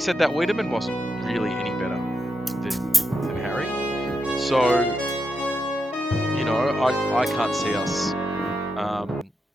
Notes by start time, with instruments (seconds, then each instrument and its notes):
Already playing: french horn section D#4, trumpet section D#5
0.11 tuba B1, trombone section D#3 F#3
0.85 french horn section B3, trumpet section B4
1.23 french horn section B3, trumpet section B4
3.11 tuba C#2, trombone section C#3, timpani C#3, french horn section G#3, trumpet section G#4
3.86 trombone section F3
4.23 french horn section C#4, trumpet section C#5
4.60 french horn section F4, trumpet section F5
4.97 french horn section C#4, trumpet section C#5
5.35 french horn section C#4, trumpet section C#5
5.91 french horn section D#4, trumpet section D#5
6.10 tuba G#1, timpani G#2, trombone section D#3 G#3
6.84 french horn section C4, trumpet section C5
7.21 french horn section C#4, trumpet section C#5
7.59 tuba F#1, trombone section C#3 A#3
9.08 tuba C#2, timpani C#3, trombone section C#3 F3, french horn section G#3, trumpet section G#4